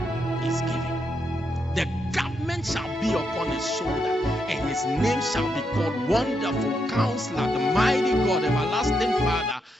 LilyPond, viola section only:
\new Staff \with { instrumentName = "Viola section" } { \time 6/8 \key a \major \tempo 4. = 51 e'4. r4. | <cis' e'>8 <cis' e'>8 <cis' e'>8 <cis' e'>8 <cis' e'>8 <cis' e'>8 | <b e'>8 <b e'>8 <b e'>8 <a e'>8 <a e'>8 <a e'>8 | <a d'>8 <a d'>8 <a d'>8 <a d'>8 <a d'>8 <a d'>8 | }